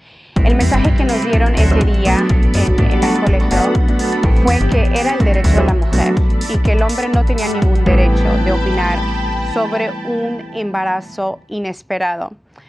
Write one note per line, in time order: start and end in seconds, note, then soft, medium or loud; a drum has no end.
0.36 0.54 A1 medium
0.36 0.59 G3 medium
0.36 0.59 A3 medium
0.36 0.59 B3 medium
0.36 0.60 C4 medium
0.36 1.32 C4 medium
0.36 0.59 C4 medium
0.36 0.59 E4 medium
0.36 0.60 E4 medium
0.36 1.32 G4 medium
0.36 0.61 B4 medium
0.36 1.32 B5 medium
0.36 kick loud
0.36 closed hi-hat medium
0.50 closed hi-hat soft
0.60 0.70 E2 medium
0.60 0.83 G3 medium
0.60 0.84 C4 medium
0.60 0.85 E4 medium
0.60 0.85 B4 medium
0.60 open hi-hat loud
0.74 0.82 G1 medium
0.74 closed hi-hat soft
0.84 0.94 G2 medium
0.84 1.07 G3 medium
0.84 1.08 C4 medium
0.84 1.09 E4 medium
0.84 1.10 B4 medium
0.84 kick loud
0.84 closed hi-hat medium
0.98 closed hi-hat soft
1.08 1.22 G3 medium
1.08 1.23 C4 medium
1.08 1.22 E4 medium
1.08 1.20 B4 medium
1.08 open hi-hat medium
1.22 1.33 C4 soft
1.22 1.33 E4 medium
1.22 1.33 B4 medium
1.22 closed hi-hat soft
1.33 1.47 F#3 medium
1.33 1.48 F#3 medium
1.33 1.48 A3 medium
1.33 1.48 C4 medium
1.33 1.47 C4 medium
1.33 1.49 D4 medium
1.33 1.49 E4 medium
1.33 1.46 E4 medium
1.33 2.05 F#4 medium
1.33 1.45 A4 medium
1.33 2.05 E5 medium
1.33 2.06 C6 medium
1.33 kick loud
1.33 closed hi-hat medium
1.46 1.57 C4 soft
1.46 1.58 E4 soft
1.46 1.57 A4 medium
1.46 closed hi-hat soft
1.57 1.88 D2 medium
1.57 2.05 F#3 medium
1.57 1.68 F#3 medium
1.57 1.68 A3 medium
1.57 2.06 C4 medium
1.57 1.68 C4 medium
1.57 1.68 D4 medium
1.57 1.68 E4 medium
1.57 2.07 E4 medium
1.57 2.07 A4 medium
1.57 kick medium
1.57 open hi-hat medium
1.70 1.84 F#3 medium
1.70 1.84 A3 medium
1.70 1.84 C4 medium
1.70 1.84 D4 medium
1.70 1.84 E4 medium
1.70 closed hi-hat soft
1.81 kick loud
1.81 closed hi-hat medium
1.94 closed hi-hat soft
2.05 2.15 B1 medium
2.05 2.76 F#3 medium
2.05 2.19 F#3 medium
2.05 2.76 A3 medium
2.05 2.76 B3 medium
2.05 2.20 B3 medium
2.05 2.76 D4 medium
2.05 2.19 D4 medium
2.05 2.76 F#4 medium
2.05 4.22 A4 medium
2.05 2.18 A4 medium
2.05 3.26 D5 medium
2.05 5.17 B5 medium
2.05 open hi-hat loud
2.19 2.29 B3 soft
2.19 2.30 D4 medium
2.19 2.30 A4 medium
2.19 closed hi-hat soft
2.29 2.48 B1 loud
2.29 2.53 F#3 medium
2.29 2.54 B3 medium
2.29 2.55 D4 medium
2.29 2.55 A4 medium
2.29 kick loud
2.29 closed hi-hat medium
2.43 closed hi-hat soft
2.54 2.64 F#2 medium
2.54 2.77 F#3 medium
2.54 2.78 B3 medium
2.54 2.78 D4 medium
2.54 2.79 A4 medium
2.54 open hi-hat loud
2.67 2.75 A1 medium
2.67 kick medium
2.67 closed hi-hat soft
2.78 2.88 A2 medium
2.78 3.00 F#3 medium
2.78 3.01 F#3 medium
2.78 3.00 A3 medium
2.78 3.00 B3 medium
2.78 3.02 B3 medium
2.78 3.00 D4 medium
2.78 3.03 D4 medium
2.78 3.00 F#4 medium
2.78 3.03 A4 medium
2.78 kick loud
2.78 closed hi-hat medium
2.91 closed hi-hat soft
3.02 3.16 F#3 medium
3.02 3.37 G3 medium
3.02 3.37 A3 medium
3.02 3.37 B3 medium
3.02 3.16 B3 medium
3.02 3.37 D4 medium
3.02 3.16 D4 medium
3.02 3.37 F#4 loud
3.02 3.15 A4 medium
3.02 open hi-hat medium
3.16 3.26 B3 soft
3.16 3.27 D4 soft
3.16 3.27 A4 medium
3.16 closed hi-hat soft
3.27 3.36 G1 medium
3.27 3.40 F#3 medium
3.27 3.40 B3 medium
3.27 3.40 D4 medium
3.27 3.39 A4 medium
3.27 4.23 F#5 medium
3.27 kick loud
3.27 closed hi-hat medium
3.40 3.48 G3 medium
3.40 3.48 A3 medium
3.40 3.48 B3 medium
3.40 3.50 B3 soft
3.40 3.49 D4 medium
3.40 3.51 D4 medium
3.40 3.49 F#4 medium
3.40 3.51 A4 medium
3.40 closed hi-hat soft
3.50 3.60 G1 medium
3.50 3.98 F#3 medium
3.50 3.85 A3 medium
3.50 3.85 B3 medium
3.50 3.99 B3 medium
3.50 3.86 D4 medium
3.50 3.99 D4 medium
3.50 3.86 F#4 medium
3.50 4.01 A4 medium
3.50 open hi-hat loud
3.64 closed hi-hat soft
3.75 kick loud
3.75 closed hi-hat medium
3.88 4.22 A3 medium
3.88 4.23 B3 medium
3.88 4.23 D4 medium
3.88 4.23 F#4 medium
3.88 closed hi-hat soft
3.99 4.13 F#3 medium
3.99 4.13 B3 medium
3.99 4.13 D4 medium
3.99 4.11 A4 medium
3.99 open hi-hat loud
4.12 4.23 B3 soft
4.12 4.24 D4 medium
4.12 4.23 A4 medium
4.12 closed hi-hat soft
4.23 4.41 A1 loud
4.23 4.46 E3 medium
4.23 4.46 G3 medium
4.23 4.46 A3 medium
4.23 4.46 B3 medium
4.23 4.47 B3 medium
4.23 4.46 C4 medium
4.23 4.48 C4 medium
4.23 4.46 E4 loud
4.23 5.19 G4 medium
4.23 4.49 G4 medium
4.23 kick loud
4.23 closed hi-hat medium
4.36 closed hi-hat soft
4.47 4.57 E2 medium
4.47 4.70 E3 medium
4.47 4.71 B3 medium
4.47 4.72 C4 medium
4.47 4.72 G4 medium
4.47 open hi-hat loud
4.61 4.69 G1 medium
4.61 closed hi-hat soft
4.72 4.81 G2 medium
4.72 4.94 E3 medium
4.72 4.95 B3 loud
4.72 4.96 C4 medium
4.72 4.97 G4 loud
4.72 kick loud
4.72 closed hi-hat medium
4.85 closed hi-hat soft
4.95 5.09 E3 medium
4.95 5.10 B3 medium
4.95 5.09 C4 medium
4.95 5.07 G4 medium
4.95 open hi-hat loud
5.09 5.20 B3 soft
5.09 5.19 C4 medium
5.09 5.20 G4 medium
5.09 closed hi-hat soft
5.19 5.33 E3 medium
5.19 5.35 F#3 medium
5.19 5.34 A3 medium
5.19 5.36 A3 medium
5.19 5.36 C4 medium
5.19 5.33 C4 medium
5.19 5.36 D4 medium
5.19 5.36 E4 loud
5.19 5.92 F#4 medium
5.19 5.32 F#4 medium
5.19 5.92 E5 medium
5.19 5.92 C6 medium
5.19 kick loud
5.19 closed hi-hat medium
5.33 5.44 A3 soft
5.33 5.44 C4 soft
5.33 5.44 F#4 medium
5.33 closed hi-hat soft
5.44 5.75 D2 medium
5.44 5.93 E3 medium
5.44 5.55 F#3 medium
5.44 5.55 A3 medium
5.44 5.91 A3 medium
5.44 5.55 C4 medium
5.44 5.93 C4 medium
5.44 5.55 D4 medium
5.44 5.55 E4 medium
5.44 5.93 F#4 medium
5.44 kick medium
5.44 open hi-hat loud
5.58 5.71 F#3 medium
5.58 5.71 A3 medium
5.58 5.71 C4 medium
5.58 5.71 D4 medium
5.58 5.71 E4 loud
5.58 closed hi-hat soft
5.68 kick loud
5.68 closed hi-hat medium
5.82 closed hi-hat soft
5.92 6.02 B1 medium
5.92 6.41 F#3 medium
5.92 6.06 A3 medium
5.92 6.41 A3 medium
5.92 6.41 B3 medium
5.92 6.42 D4 medium
5.92 6.07 D4 medium
5.92 6.42 F#4 medium
5.92 6.04 F#4 medium
5.92 7.12 A4 medium
5.92 7.12 D5 medium
5.92 7.84 B5 medium
5.92 open hi-hat loud
6.05 6.18 D4 medium
6.05 6.17 F#4 medium
6.05 closed hi-hat soft
6.17 kick loud
6.17 closed hi-hat medium
6.30 closed hi-hat soft
6.41 open hi-hat loud
6.54 kick medium
6.54 closed hi-hat soft
6.65 kick loud
6.65 closed hi-hat medium
6.79 closed hi-hat soft
6.89 open hi-hat loud
7.03 closed hi-hat soft
7.14 7.86 G3 medium
7.14 7.86 A4 medium
7.14 7.86 F#5 medium
7.14 kick loud
7.14 closed hi-hat medium
7.27 closed hi-hat soft
7.38 open hi-hat loud
7.62 kick loud
7.62 closed hi-hat medium
7.75 closed hi-hat soft
7.85 9.52 A1 medium
7.85 11.35 E3 medium
7.85 11.11 G3 medium
7.85 11.12 A3 medium
7.85 11.37 B3 medium
7.85 11.38 C4 medium
7.85 11.14 E4 medium
7.85 11.12 B4 medium
7.85 11.11 G5 medium
7.85 11.12 A5 medium
7.85 11.11 B5 medium
7.85 kick loud
7.90 11.40 G4 medium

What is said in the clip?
El mensaje que nos dieron ese día en, en mi colegio fue que era el derecho de la mujer y que el hombre no tenía ningún derecho de opinar sobre un embarazo inesperado.